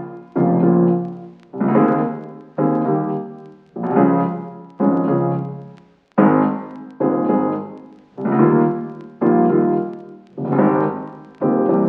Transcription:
0.35 F1 F2 C#3 F3 A#3 F4
0.62 A#1 A#2 C#3 F3 A#3 F4
1.47 C#2
1.53 C2
1.60 C#2
1.68 D2
1.74 D#2 D#3 G#3 C4 G#4
2.57 D#2 D#3 G#3 C4 G#4
2.85 D#2 D#3 G3 A#3 G4
3.70 B1
3.76 A#1
3.83 B1
3.90 C2
3.96 C#2 C#3 F3 G#3 C#4 G#4
4.80 G#1 G#2 F3 G#3 C#4 G#4
5.07 C#2 C#3 F3 G#3 C#4 G#4
6.18 G#1 G#2 D#3 G#3 C4 G#4
7.00 D#1 D#2 D#3 G#3 C4 G#4
7.28 G#1 G#2 D#3 G#3 C4 G#4
8.11 C#2
8.17 C2
8.25 C#2
8.32 D2
8.38 D#2 D#3 G3 A#3 F4
9.21 A#1 A#2 D#3 G3 A#3 F4
9.49 D#2 D#3 G3 A#3 F4
10.31 F#1
10.37 F1
10.45 F#1
10.52 G1
10.58 G#1 G#2 D#3 G#3 C4 G4
11.41 D#1 D#2 D#3 G#3 C4 G4
11.68 C2 C3 E3 A#3 C4 G4

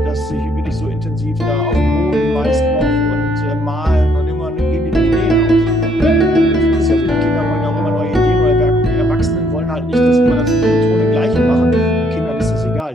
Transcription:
Already playing: D2 C4 A4
0.30 D2
0.65 A1 D2
1.40 F4
1.71 D2 D4
2.13 A3
2.45 C4
2.79 A1 D2 D4
3.85 D2 F#4
4.58 D2 C4
4.93 A1 D2 E4
5.12 F#4
5.30 E4
5.49 E4
5.66 F#4
5.82 E4
6.00 D2 E4
6.20 F#4
6.35 E4
6.54 E4
6.73 F#4
6.90 E4
7.05 A1 E2 D4
7.41 F#2
7.77 G2
8.13 A1 A2 F#4
8.84 A1 E4
9.19 E2 A2
9.93 B3
10.26 A1 A2 D4
10.47 E4
10.62 A3
10.99 G3
11.33 E2 A2 B3
11.72 A3
12.40 A1 A2

